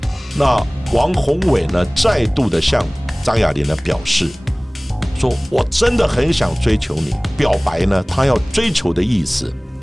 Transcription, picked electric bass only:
X:1
M:4/4
L:1/16
Q:1/4=108
K:C#phr
V:1 name="Picked electric bass" clef=bass
F,,, z2 C,,3 F,,, z3 C,,4 E,,,2 | z3 C,,3 F,,, z E,,, z6 z | C,, z2 G,,,3 C,, z3 G,,,4 B,,,2 | C,, z2 G,,,3 C,, z B,,, z ^E,, G,,, z4 |]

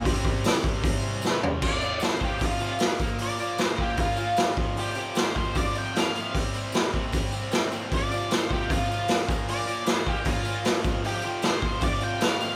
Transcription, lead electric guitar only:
X:1
M:4/4
L:1/8
Q:1/4=153
K:Flyd
V:1 name="Lead electric guitar"
z8 | d2 c G F2 z2 | d2 c G F2 z2 | G2 c2 d g f2 |
z8 | d2 c G F2 z2 | d2 c G F2 z2 | G2 c2 d g f2 |]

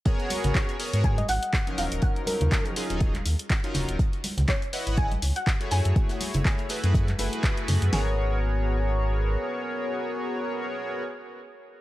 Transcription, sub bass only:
X:1
M:4/4
L:1/16
Q:"Swing 16ths" 1/4=122
K:G#m
V:1 name="Sub bass" clef=bass
z3 G,,, z3 G,,3 G,,, z3 D,,, D,,, | z3 D,, z3 D,,,3 D,, z3 D,,, D,,, | z3 C,, z3 G,,,3 C,, z3 F,, F,, | z3 F,,, z3 F,,3 F,,, z3 F,, F,, |
G,,,12 z4 | z16 |]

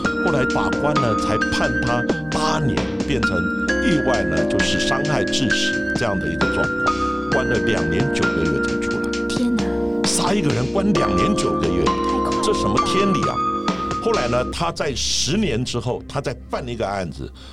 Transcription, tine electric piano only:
X:1
M:4/4
L:1/16
Q:1/4=66
K:Fdor
V:1 name="Tine electric piano"
[G,B,DEB]2 z [G,B,DEc]4- [G,B,DEc] z2 [G,B,DEB]4- [G,B,DEB] z | [A,CEFc]2 z [A,CEFd]6 z3 [=A,^CD^D^F=B]3 z | [A,B,DFB]2 z [A,B,DFB]4- [A,B,DFB] z2 [A,B,DFB]4- [A,B,DFB] z | [A,CEFc]2 z [A,CEFB]6 z6 z |]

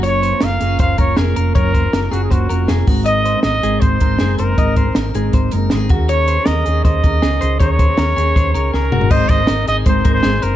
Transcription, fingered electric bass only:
X:1
M:4/4
L:1/8
Q:1/4=159
K:Abmix
V:1 name="Fingered electric bass" clef=bass
G,,,2 G,,, G,,, G,,, G,,, F,,, F,,, | G,,,2 G,,, G,,, G,,, F,,, F,,, A,,,- | A,,,2 A,,, A,,, A,,, A,,, G,,, G,,, | A,,,2 A,,, A,,, A,,, G,,, A,,, E,,- |
E,,2 E,, E,, E,, E,, D,, D,, | E,,2 E,, E,, E,, D,, D,, G,,, | A,,, A,,, A,,, A,,, A,,, A,,, A,,, G,,, |]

